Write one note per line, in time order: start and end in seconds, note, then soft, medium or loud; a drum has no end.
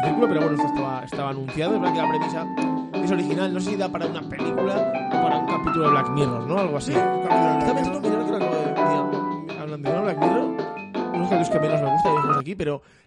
0.00 0.52 C2 medium
0.00 high bongo medium
0.00 claves medium
0.04 0.56 D#3 medium
0.04 0.56 A#3 medium
0.04 0.57 D4 medium
0.04 0.23 G5 medium
0.04 maracas medium
0.22 0.40 A#4 medium
0.22 high conga soft
0.22 maracas soft
0.40 0.58 D5 medium
0.40 high bongo medium
0.40 high conga medium
0.40 maracas medium
0.57 1.09 C2 medium
0.57 0.75 D#3 medium
0.57 0.75 A#3 soft
0.57 0.75 D4 medium
0.57 0.93 A5 medium
0.57 high conga soft
0.57 maracas soft
0.76 high bongo medium
0.76 high conga soft
0.76 low conga medium
0.76 claves medium
0.76 maracas medium
0.95 high conga soft
0.95 maracas soft
1.12 1.98 B1 medium
1.12 high bongo medium
1.12 low bongo medium
1.12 high conga medium
1.12 maracas medium
1.30 high conga medium
1.30 maracas soft
1.48 high bongo medium
1.48 high conga soft
1.48 claves medium
1.48 maracas medium
1.66 2.55 D#3 soft
1.66 2.56 A3 soft
1.66 2.56 C4 medium
1.66 1.85 G5 medium
1.66 high conga soft
1.66 maracas soft
1.85 2.03 A5 medium
1.85 high bongo medium
1.85 high conga medium
1.85 maracas medium
2.03 2.37 F#2 medium
2.03 2.21 A#5 loud
2.03 high bongo soft
2.03 high conga soft
2.03 claves medium
2.03 maracas soft
2.21 2.73 A5 medium
2.21 high bongo medium
2.21 high conga soft
2.21 maracas medium
2.39 2.57 F#2 medium
2.39 high bongo soft
2.39 high conga soft
2.39 maracas soft
2.57 3.43 E2 medium
2.57 2.74 D#3 soft
2.57 2.74 A3 soft
2.57 2.74 C4 medium
2.57 high bongo medium
2.57 low bongo medium
2.57 high conga medium
2.57 claves medium
2.57 maracas medium
2.75 high bongo soft
2.75 maracas soft
2.93 4.35 F#3 medium
2.93 4.35 G3 soft
2.93 4.36 D4 medium
2.93 high bongo medium
2.93 high conga soft
2.93 claves medium
2.93 maracas medium
3.13 high conga soft
3.13 maracas soft
3.30 high bongo medium
3.30 high conga medium
3.30 maracas medium
3.48 3.99 B1 medium
3.48 high conga soft
3.48 maracas soft
3.67 high bongo medium
3.67 high conga soft
3.67 low conga medium
3.67 claves medium
3.67 maracas medium
3.84 high conga soft
3.84 low conga medium
3.84 maracas soft
4.02 4.88 A1 medium
4.02 high bongo medium
4.02 low bongo medium
4.02 high conga medium
4.02 maracas medium
4.21 high conga medium
4.21 maracas soft
4.38 5.08 C3 medium
4.38 5.08 G3 medium
4.38 5.09 B3 medium
4.38 high bongo medium
4.38 claves medium
4.38 maracas medium
4.57 4.75 C5 medium
4.57 high conga soft
4.57 maracas soft
4.75 4.94 E5 medium
4.75 high bongo medium
4.75 high conga loud
4.75 maracas medium
4.93 5.28 D2 medium
4.93 5.12 G5 loud
4.93 high bongo soft
4.93 high conga soft
4.93 claves medium
4.93 maracas soft
5.11 5.81 C3 medium
5.11 5.82 E3 medium
5.11 5.82 F#3 medium
5.11 5.82 B3 medium
5.11 5.31 F#5 medium
5.11 high bongo medium
5.11 maracas medium
5.30 5.47 A1 medium
5.30 5.48 A5 medium
5.30 high bongo soft
5.30 maracas soft
5.48 6.34 G1 medium
5.48 5.67 C6 medium
5.48 high bongo medium
5.48 low bongo medium
5.48 high conga medium
5.48 claves medium
5.48 maracas medium
5.66 5.85 E6 loud
5.66 high bongo soft
5.66 maracas soft
5.84 7.26 F#3 medium
5.84 7.27 A3 medium
5.84 7.27 B3 medium
5.84 6.54 D6 loud
5.84 high bongo medium
5.84 high conga soft
5.84 claves medium
5.84 maracas medium
6.03 high conga soft
6.03 maracas soft
6.20 high bongo medium
6.20 high conga loud
6.20 maracas medium
6.39 6.90 D2 medium
6.39 high conga soft
6.39 maracas soft
6.57 high bongo medium
6.57 high conga soft
6.57 low conga medium
6.57 claves medium
6.57 maracas medium
6.76 high conga soft
6.76 low conga medium
6.76 maracas soft
6.93 7.79 F#2 medium
6.93 7.29 F#4 medium
6.93 7.29 B4 medium
6.93 7.29 D5 medium
6.93 7.28 F#5 medium
6.93 high bongo medium
6.93 low bongo medium
6.93 high conga medium
6.93 maracas medium
7.13 high conga medium
7.13 maracas soft
7.29 7.82 E3 medium
7.29 7.82 A3 medium
7.29 7.82 C4 medium
7.29 7.81 A4 medium
7.29 7.82 E5 medium
7.29 7.81 F#5 medium
7.29 7.81 A5 loud
7.29 high bongo medium
7.29 high conga soft
7.29 claves medium
7.29 maracas medium
7.50 high conga soft
7.50 maracas soft
7.68 high bongo medium
7.68 high conga medium
7.68 maracas medium
7.84 8.19 B1 medium
7.84 high bongo soft
7.84 high conga soft
7.84 claves medium
7.84 maracas soft
8.03 8.28 F#3 medium
8.03 8.28 A3 medium
8.03 8.29 D#4 medium
8.03 high bongo medium
8.03 high conga soft
8.03 maracas medium
8.20 8.38 D#2 medium
8.20 high conga soft
8.20 maracas soft
8.28 high bongo medium
8.39 9.25 E2 medium
8.39 8.74 F#4 medium
8.39 8.74 B4 medium
8.39 8.74 D#5 medium
8.39 8.74 F#5 medium
8.39 low bongo loud
8.39 high conga medium
8.39 claves medium
8.39 maracas medium
8.52 low bongo medium
8.59 high conga medium
8.59 maracas soft
8.64 low bongo loud
8.76 9.29 F#3 medium
8.76 9.29 G3 medium
8.76 9.29 D4 medium
8.76 9.28 B4 medium
8.76 9.28 E5 medium
8.76 9.28 G5 medium
8.76 9.28 B5 loud
8.76 high bongo medium
8.76 claves medium
8.76 maracas medium
8.95 high conga soft
8.95 maracas soft
9.12 high bongo medium
9.12 high conga medium
9.12 maracas medium
9.30 9.82 E2 medium
9.30 high conga soft
9.30 maracas soft
9.49 high bongo medium
9.49 high conga soft
9.49 low conga medium
9.49 claves medium
9.49 maracas medium
9.67 high conga soft
9.67 low conga medium
9.67 maracas soft
9.85 10.71 D2 medium
9.85 10.20 G4 medium
9.85 10.20 D5 medium
9.85 10.20 E5 medium
9.85 10.20 G5 medium
9.85 high bongo medium
9.85 low bongo medium
9.85 high conga medium
9.85 maracas medium
10.04 high conga medium
10.04 maracas soft
10.17 10.46 F3 medium
10.17 10.46 C4 medium
10.17 10.20 G#5 medium
10.22 10.46 E4 medium
10.22 10.73 A4 medium
10.22 10.73 D5 medium
10.22 10.73 F5 medium
10.22 10.73 A5 medium
10.22 high bongo medium
10.22 high conga soft
10.22 claves medium
10.22 maracas medium
10.40 high conga soft
10.40 maracas soft
10.59 high bongo medium
10.59 high conga medium
10.59 maracas medium
10.76 11.28 G1 medium
10.76 high bongo soft
10.76 high conga soft
10.76 claves medium
10.76 maracas soft
10.94 11.65 F3 medium
10.94 11.65 A3 soft
10.94 11.65 B3 medium
10.94 high bongo medium
10.94 high conga soft
10.94 maracas medium
11.13 11.32 G5 medium
11.13 high bongo soft
11.13 high conga soft
11.13 maracas soft
11.31 12.17 A1 medium
11.31 11.50 F5 medium
11.31 high bongo medium
11.31 low bongo medium
11.31 high conga medium
11.31 claves medium
11.31 maracas medium
11.50 11.68 D#5 medium
11.50 high bongo soft
11.50 high conga medium
11.50 maracas soft
11.68 11.87 E5 medium
11.68 high bongo medium
11.68 high conga soft
11.68 claves medium
11.68 maracas medium
11.86 12.04 G#5 medium
11.86 high conga soft
11.86 maracas soft
12.05 12.17 B5 medium
12.05 high bongo medium
12.05 high conga medium
12.05 maracas medium
12.16 12.29 E6 loud
12.22 12.40 E2 medium
12.22 12.40 C#3 medium
12.22 12.40 G#3 medium
12.22 12.40 B3 medium
12.22 high conga soft
12.22 maracas soft
12.29 12.40 D#6 loud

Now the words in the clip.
círculo, pero bueno, esto estaba, estaba anunciado, es verdad que la premisa es original, no sé si da para una película o para un capítulo de Black Mirror, ¿no? Algo así. Sí, un capítulo de Black Estaba pensando, Mirror. mirar que lo acabo de. mi- Black Mirror, unos capítulos que menos me gusta, ya lo dijimos aquí, pero